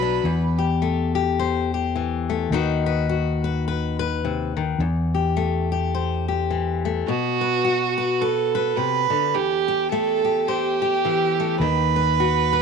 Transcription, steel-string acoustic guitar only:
Already playing: B2 F#3 F#4 B4
0.02 D4
0.25 E2
0.58 G4
0.82 A3
1.15 G4
1.39 C5
1.74 G4
1.96 E3
2.29 A3
2.52 D#3 D#4 F#4 B4
2.86 B4
3.09 F#4
3.44 B4
3.68 B4
3.99 B4
4.25 C3
4.57 D#3
4.80 E2
5.14 G4
5.37 A3
5.72 G4
5.94 C5
6.28 G4
6.50 E3
6.85 A3
7.08 B2
7.41 B4
7.64 F#4
7.98 B4
8.21 B4
8.55 B4
8.77 C3
9.10 D3
9.35 E2
9.68 G4
9.92 A3
10.25 G4
10.48 C5
10.82 G4
11.05 E3
11.40 A3
11.61 D#3
11.96 B4
12.20 F#4
12.53 B4

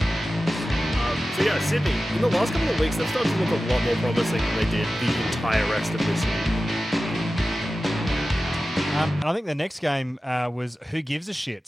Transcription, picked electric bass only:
0.02 A1
0.25 A1
0.48 A1
0.70 D#2
0.94 E1
1.40 G1
1.86 A1
2.09 A1
2.33 A1
2.56 A1
2.79 A1
3.24 A1
3.71 A1
3.93 A1
4.16 A1
4.39 A1
4.62 A1
5.08 E1
5.54 A1
5.76 A1
6.00 A1
6.23 A1
6.47 A1
6.93 A1
7.38 A1
7.62 A1
7.85 A1
8.08 D2
8.31 E1
8.76 G1

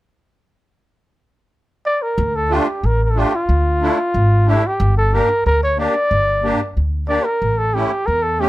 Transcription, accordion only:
2.49 A3 D4 F4
3.16 A3 D4 F4
3.81 A3 D4 E4
4.46 A3 D4 G4
5.12 A#3 D4 G4
5.77 A#3 D4 G4
6.43 A#3 D4 G4
7.08 A#3 D4 G4
7.74 A3 C#4 E4
8.39 A3 C#4 G4

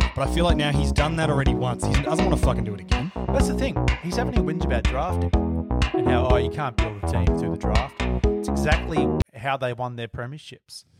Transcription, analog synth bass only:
0.25 B1
0.74 C#2
0.98 B1
1.22 C2
1.46 B1
1.83 G#1
2.19 B1
2.43 B1
2.91 B2
3.16 B1
3.28 C2
3.40 B1
3.76 B1
4.12 B1
4.61 C#2
4.85 B1
5.09 F2
5.33 E2
5.70 B1
6.06 E2
6.30 E2
6.78 E3
7.03 E2
7.15 F2
7.27 E2
7.63 B1
7.99 B1
8.48 C#2
8.72 B1
8.96 D#2

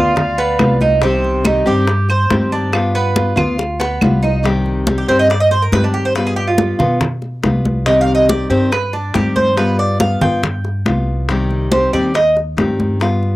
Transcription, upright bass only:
Already playing: D2
0.59 C2
1.66 G2
2.30 G2
3.37 D2
4.01 C2
5.08 G2
5.72 G2
6.79 B2
7.43 C2
8.50 G2
9.15 G2
10.21 G2
10.85 C2
11.93 D#2
12.57 G2

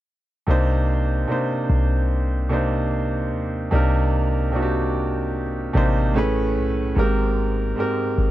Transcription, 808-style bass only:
0.48 C2
1.70 C2
3.32 D#2
3.72 C2
5.75 A1
6.56 B1
6.97 G#1
8.18 G#1

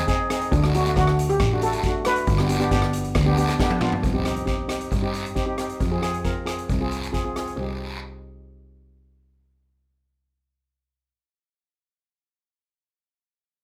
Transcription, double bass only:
0.52 D2
0.96 D2
1.40 A1
2.27 G1
2.71 G1
3.15 D2
4.03 C2
4.92 G2
5.80 F2
6.70 C2
7.57 C2

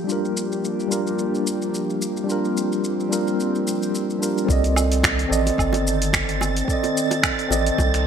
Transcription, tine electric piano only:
0.04 G3 D4
0.09 F4 A#4
0.88 G3 D4 F4
0.92 A#4
2.24 G3 D4
2.29 F4 A#4
3.09 G3 D4 F4
3.13 A#4
4.19 G3 D4 F4 A#4
4.45 C4 A4
4.50 D5 D#5
5.29 C4 A4 D5 D#5
6.65 C4 A4
6.70 D5 D#5
7.48 C4 A4 D5 D#5

